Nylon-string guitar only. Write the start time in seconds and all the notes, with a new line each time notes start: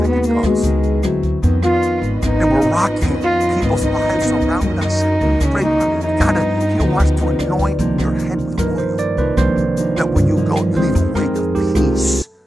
Already playing: D#3 G#3 B3 F#4
0.44 G#3 B3 F#4
0.63 D#3
1.03 F#3 C4 E4
1.42 F2 D#3 B3 C#4
1.63 D#3 B3 C#4
2.24 F2 D#3 B3 C#4
3.02 F2 D#3 B3 C#4
3.63 D#3 B3 C#4
3.82 F2
4.23 D#3 B3 C#4
4.62 F#2 D#3 A#3 C#4
5.23 D#3 A#3 C#4
5.42 C#3
5.62 D#3 A#3 C#4
6.21 G2 F3 B3 D#4
6.80 F3 B3 D#4
7.21 F3 B3 D#4
7.80 C3 F3 A#3 D#4
8.00 F3 A#3 D#4
8.58 G2 F3 A#3 D#4
9.18 F3 A#3 D#4
9.37 C3 F3 A#3 D#4
9.77 F3 A#3 D#4
10.16 G2
10.37 F3 A#3 D#4
10.77 D#3 G#3 C4
10.97 F2
11.16 D#3 G#3 C4
11.75 C3 D#3 G#3 C4